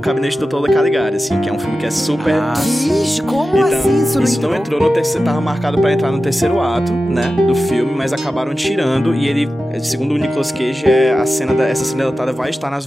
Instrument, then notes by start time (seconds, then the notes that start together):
nylon-string guitar
Already playing: D#3 D#4
0.05 C3 G4
0.38 C4
0.68 G4
1.00 D#4
1.30 G2 F4
1.64 D#3
1.97 C4
2.26 D#4
2.57 D#3 C#4
2.90 D#4
3.23 A#3
3.53 G4
3.84 A#2 G4
4.19 A#3
4.51 C#3
4.80 C3 A#4
5.16 A#2 F3 A#3 C#4
5.48 A#3
5.77 G4
6.13 C#4
6.42 F2 F4
6.75 F3
7.06 G#3
7.22 A#3
7.38 G4
7.69 D#3 D#4
8.02 C4
8.17 D#4
8.33 D#4
8.64 G4
8.95 A#2
9.27 A#3
9.59 D#4
9.90 G4
10.21 D#3 D#4
10.54 C4
10.86 G4
11.18 D#4
11.48 D#3 G4
11.80 C4
12.12 D#4
12.43 D#4